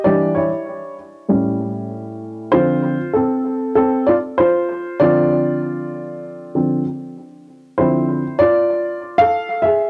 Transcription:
0.04 0.48 E3 medium
0.04 0.48 G3 soft
0.04 0.49 D4 medium
0.04 0.35 G4 medium
0.04 0.37 D5 medium
0.35 0.95 E4 medium
0.35 0.93 C#5 medium
1.29 2.49 A2 medium
1.29 2.49 G3 medium
1.29 2.49 C#4 medium
2.52 2.96 D3 medium
2.52 2.96 F3 medium
2.52 2.96 C4 medium
2.52 3.11 F4 medium
2.52 3.10 C5 medium
3.13 3.73 C4 medium
3.13 3.74 A4 medium
3.75 4.06 C4 medium
3.75 4.08 A4 medium
4.07 4.16 F4 medium
4.07 4.14 D5 medium
4.38 4.97 F4 medium
4.38 5.02 C5 medium
5.00 6.53 D3 medium
5.00 6.54 F3 soft
5.00 6.54 C4 medium
5.00 6.83 F4 medium
5.00 6.82 D5 loud
6.55 6.83 D3 soft
6.55 6.83 F3 soft
6.55 6.83 C4 soft
7.78 8.22 D3 soft
7.78 8.22 F3 soft
7.78 8.22 C4 medium
7.78 8.37 E4 medium
7.78 8.42 C5 medium
8.39 9.17 F4 medium
8.39 9.22 D5 loud
9.18 9.62 A4 medium
9.18 9.64 F5 loud
9.62 9.90 G#4 medium
9.62 9.90 E5 medium

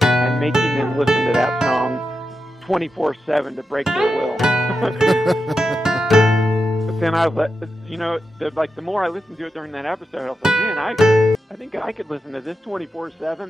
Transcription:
0.01 3.26 B2 medium
0.01 1.80 B4 medium
0.54 0.88 A4 medium
0.88 1.07 F4 medium
1.07 2.98 A4 medium
1.34 1.67 F4 medium
1.61 3.87 E4 medium
3.86 4.77 A4 medium
4.39 6.12 B2 soft
4.43 4.77 B4 medium
4.77 5.01 A4 medium
5.01 6.13 A4 medium
5.57 5.91 E4 medium
5.85 8.04 F4 medium
6.10 9.34 A2 soft
6.10 8.24 A4 medium
10.45 11.35 B4 medium
10.98 11.35 A2 soft
10.98 11.35 A4 medium

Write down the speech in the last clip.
and making them listen to that song 24/7 to break their will. but then I was, like- you know, the, like the more I listened to it during that episode, I was like, man, I, I think I could listen to this 24/7.